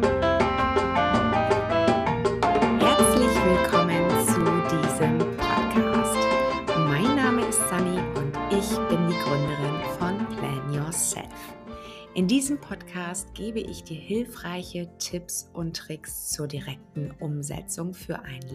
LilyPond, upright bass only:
\new Staff \with { instrumentName = "Upright bass" } { \clef bass \time 4/4 \key c \major \tempo 4 = 162 c,4. d,4. a,,4~ | a,,4. bes,,4. c,4 | c,4. d,4. a,,4 | r4. bes,,4 bes,,8 c,4 |
r4. d,4. a,,4 | r4. bes,,4 bes,,8 c,4 | r4. d,4. a,,4 | r4. bes,,4 bes,,8 c,4 |
r4. d,4. a,,4 | r4. bes,,4 aes,,8 bes,,4 | }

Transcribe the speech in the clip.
Herzlich willkommen zu diesem Podcast. Mein Name ist Sunny und ich bin die Gründerin von Plan Yourself. In diesem Podcast gebe ich dir hilfreiche Tipps und Tricks zur direkten Umsetzung für einen